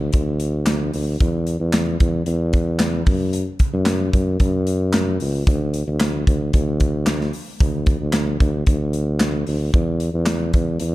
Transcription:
0.00 0.12 D2 medium
0.13 0.90 D2 medium
0.13 kick medium
0.13 closed hi-hat medium
0.40 closed hi-hat medium
0.66 snare loud
0.66 clap medium
0.66 closed hi-hat medium
0.94 1.19 D2 medium
0.94 open hi-hat medium
1.20 1.58 E2 medium
1.20 kick loud
1.20 closed hi-hat medium
1.47 closed hi-hat medium
1.60 1.97 E2 loud
1.73 snare loud
1.73 clap medium
1.73 closed hi-hat medium
2.00 2.25 E2 medium
2.00 kick medium
2.00 closed hi-hat medium
2.26 3.03 E2 loud
2.26 closed hi-hat medium
2.53 kick medium
2.53 closed hi-hat medium
2.79 snare loud
2.79 clap medium
2.79 closed hi-hat medium
3.06 3.44 F#2 medium
3.06 kick medium
3.06 open hi-hat medium
3.33 closed hi-hat medium
3.59 kick medium
3.59 closed hi-hat medium
3.73 4.11 F#2 loud
3.86 snare loud
3.86 clap medium
3.86 closed hi-hat medium
4.13 4.38 F#2 loud
4.13 kick medium
4.13 closed hi-hat medium
4.40 5.16 F#2 loud
4.40 kick medium
4.40 closed hi-hat medium
4.67 closed hi-hat medium
4.93 snare loud
4.93 clap medium
4.93 closed hi-hat medium
5.20 5.45 C#2 medium
5.20 open hi-hat medium
5.47 5.84 D2 loud
5.47 kick loud
5.47 closed hi-hat medium
5.74 closed hi-hat medium
5.87 6.25 D2 medium
6.00 snare loud
6.00 clap medium
6.00 closed hi-hat medium
6.27 6.52 D2 medium
6.27 kick medium
6.27 closed hi-hat medium
6.53 7.30 D2 loud
6.53 kick medium
6.53 closed hi-hat medium
6.80 kick medium
6.80 closed hi-hat medium
7.06 snare loud
7.06 clap medium
7.06 closed hi-hat medium
7.21 snare soft
7.33 open hi-hat medium
7.60 7.98 D2 medium
7.60 kick loud
7.60 closed hi-hat medium
7.86 kick loud
7.86 closed hi-hat medium
8.01 8.38 D2 loud
8.13 snare loud
8.13 clap medium
8.13 closed hi-hat medium
8.40 8.65 D2 loud
8.40 kick medium
8.40 closed hi-hat medium
8.67 9.43 D2 loud
8.67 kick medium
8.67 closed hi-hat medium
8.93 closed hi-hat medium
9.20 snare loud
9.20 clap medium
9.20 closed hi-hat medium
9.47 9.72 D2 medium
9.47 open hi-hat medium
9.74 10.11 E2 loud
9.74 kick loud
9.74 closed hi-hat medium
10.00 closed hi-hat medium
10.14 10.51 E2 loud
10.26 snare loud
10.26 clap medium
10.26 closed hi-hat medium
10.54 10.79 E2 medium
10.54 kick medium
10.54 closed hi-hat medium
10.80 10.95 E2 loud
10.80 closed hi-hat medium

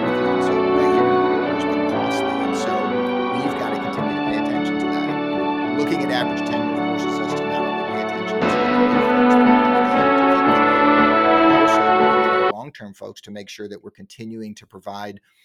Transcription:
0.01 1.89 B1 medium
0.01 0.83 B1 medium
0.01 0.83 B2 medium
0.01 1.40 F#4 medium
0.01 0.47 F#4 soft
0.01 0.47 B4 medium
0.01 0.46 F#5 medium
0.25 0.63 F#2 soft
0.49 0.87 A3 soft
0.49 0.97 A4 soft
0.49 0.97 D5 soft
0.74 1.12 D4 soft
0.97 1.79 B2 medium
0.97 1.45 F#4 soft
0.97 1.45 B4 soft
0.97 1.36 B4 soft
0.97 1.45 F#5 soft
1.22 1.60 D4 soft
1.44 1.83 F#2 soft
1.44 1.93 D4 medium
1.44 1.93 A4 soft
1.44 1.93 D5 soft
1.68 1.93 A3 soft
1.92 3.94 A1 medium
1.92 2.79 A1 medium
1.92 2.78 A2 medium
1.92 2.57 C#4 medium
1.92 2.39 G4 soft
1.92 2.38 B4 soft
1.92 2.39 G5 medium
2.17 2.57 E2 soft
2.42 2.83 G3 soft
2.42 2.93 A4 soft
2.42 2.93 C#5 soft
2.42 2.93 F#5 soft
2.59 3.27 B3 medium
2.67 3.08 F#4 soft
2.91 3.83 A2 medium
2.91 3.45 G4 soft
2.91 3.33 B4 soft
2.91 3.45 B4 soft
2.91 3.45 G5 soft
3.18 3.61 F#4 soft
3.30 4.00 C#4 medium
3.44 3.87 E2 soft
3.44 3.99 A4 soft
3.44 3.99 C#5 soft
3.44 3.99 F#5 soft
3.71 3.98 G3 soft
3.98 6.15 D2 soft
3.98 4.94 D2 medium
3.98 4.93 D3 medium
3.98 7.71 D4 medium
3.98 4.51 F#4 soft
3.98 4.50 D5 soft
3.98 4.50 A5 soft
4.26 4.70 A2 soft
4.53 4.98 F#3 soft
4.53 5.09 A4 soft
4.53 5.09 F#5 soft
4.82 5.26 F#4 soft
5.08 6.04 D3 medium
5.08 5.64 F#4 soft
5.08 5.53 A4 soft
5.08 5.64 D5 soft
5.08 5.64 A5 soft
5.37 5.81 F#4 soft
5.63 6.08 A2 soft
5.63 6.20 A4 soft
5.63 6.19 F#5 soft
5.93 6.37 F#3 soft
6.18 8.38 D2 soft
6.18 7.16 D3 soft
6.18 6.72 F#4 soft
6.18 6.71 D5 soft
6.18 6.71 A5 soft
6.48 6.92 A2 soft
6.75 7.21 F#3 soft
6.75 7.31 A4 soft
6.75 7.31 F#5 soft
7.03 7.47 F#4 soft
7.30 8.26 D3 soft
7.30 7.87 F#4 soft
7.30 7.76 A4 soft
7.30 7.87 D5 soft
7.30 7.87 A5 soft
7.59 8.04 F#4 soft
7.86 8.31 A2 soft
7.86 8.37 A3 medium
7.86 8.38 A3 medium
7.86 8.41 A4 soft
7.86 8.40 F#5 soft
7.86 8.41 F#5 soft
8.15 8.41 F#3 soft
8.41 8.49 D2 medium
8.41 10.43 D2 medium
8.41 9.93 D3 medium
8.41 12.51 F#3 medium
8.41 9.93 B3 medium
8.41 9.96 B3 medium
8.41 12.47 A4 medium
8.41 8.49 A4 medium
8.41 8.89 B4 medium
8.41 8.49 F#5 medium
8.41 12.47 A5 medium
8.41 concert bass drum medium
8.41 crash medium
8.68 9.09 A3 medium
8.93 9.01 D2 medium
8.93 9.02 A4 soft
8.93 9.46 A4 medium
8.93 9.35 A4 soft
8.93 9.02 F#5 soft
9.20 9.61 F#5 medium
9.45 9.53 D2 medium
9.45 9.54 D2 medium
9.45 9.97 G4 medium
9.45 9.53 A4 medium
9.45 9.53 F#5 medium
9.45 9.86 A5 medium
9.72 10.12 F#5 medium
9.96 10.04 D2 medium
9.96 10.46 C#4 medium
9.96 10.47 C#4 medium
9.96 10.46 F#4 medium
9.96 10.04 A4 soft
9.96 10.37 A4 medium
9.96 10.04 F#5 medium
10.22 10.62 F#4 medium
10.46 10.54 D2 medium
10.46 10.55 D2 medium
10.46 10.87 A2 medium
10.46 11.14 D4 medium
10.46 10.54 A4 soft
10.46 11.46 B4 medium
10.46 10.55 F#5 medium
10.73 11.13 A3 soft
10.97 11.05 D2 medium
10.97 11.38 A4 medium
10.97 11.06 A4 medium
10.97 11.06 F#5 medium
11.14 11.82 E4 medium
11.14 11.83 E4 medium
11.23 11.64 F#5 medium
11.48 11.56 D2 medium
11.48 11.57 D2 medium
11.48 12.00 A4 medium
11.48 11.57 A4 medium
11.48 11.57 F#5 medium
11.48 11.89 A5 medium
11.73 12.15 F#5 medium
11.82 12.49 F#4 medium
11.82 12.51 F#4 medium
11.99 12.07 D2 medium
11.99 12.08 D2 medium
11.99 12.40 A4 medium
11.99 12.08 A4 medium
11.99 12.50 B4 medium
11.99 12.08 F#5 soft
12.25 12.51 F#4 medium

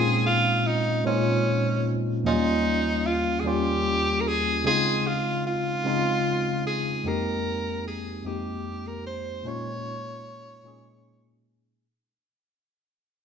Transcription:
0.00 0.88 A#2 medium
0.00 0.89 G#3 medium
0.00 0.89 C4 medium
0.00 0.89 C#4 medium
0.00 0.90 D#4 medium
0.00 0.90 F4 medium
0.00 0.26 G#4 loud
0.26 0.68 F4 loud
0.66 1.05 D#4 medium
1.04 2.08 A#2 medium
1.04 2.09 G#3 medium
1.04 2.09 C#4 medium
1.04 1.91 C#4 medium
1.04 2.10 D#4 medium
1.04 2.10 F4 medium
1.04 2.09 C5 medium
2.24 3.28 D#2 medium
2.24 2.31 F#3 medium
2.24 3.29 A#3 medium
2.24 3.30 C#4 medium
2.24 3.07 D#4 loud
2.24 3.30 F4 medium
2.31 3.32 G3 medium
3.06 3.41 F4 loud
3.40 4.48 D#2 medium
3.40 3.49 G#4 medium
3.44 4.49 G3 medium
3.44 4.49 A#3 medium
3.44 4.50 C#4 medium
3.44 4.50 F4 medium
3.44 4.22 G4 loud
4.20 4.29 A#4 medium
4.27 4.66 G#4 loud
4.64 5.68 C#3 medium
4.64 5.69 G#3 medium
4.64 5.69 C4 medium
4.64 5.70 D#4 medium
4.64 5.70 F4 medium
4.64 5.08 G#4 loud
5.06 5.45 F4 medium
5.47 6.62 F4 loud
5.84 6.88 C#3 medium
5.84 6.89 G#3 medium
5.84 6.89 C4 medium
5.84 6.90 D#4 medium
5.84 6.90 F4 medium
6.67 7.09 G#4 medium
7.04 8.08 F2 medium
7.04 8.09 G#3 medium
7.04 8.09 A#3 medium
7.04 8.09 C4 medium
7.04 8.10 D#4 medium
7.04 8.10 G4 medium
7.04 7.86 A#4 loud
7.87 8.28 G#4 medium
8.23 9.28 F2 medium
8.23 9.29 G#3 medium
8.23 9.29 A#3 medium
8.23 9.29 C4 medium
8.23 9.30 D#4 medium
8.23 8.89 G4 medium
8.23 9.30 G4 medium
8.87 9.06 A#4 medium
9.07 9.49 C5 medium
9.43 10.48 A#2 medium
9.43 10.48 G#3 medium
9.43 10.49 A#3 medium
9.43 10.49 C#4 medium
9.43 10.50 D#4 medium
9.43 10.50 F4 medium
9.43 11.46 C#5 loud
10.63 11.68 A#2 medium
10.63 11.68 G#3 medium
10.63 11.69 A#3 medium
10.63 11.69 C#4 medium
10.63 11.69 D#4 medium
10.67 11.70 G#4 medium

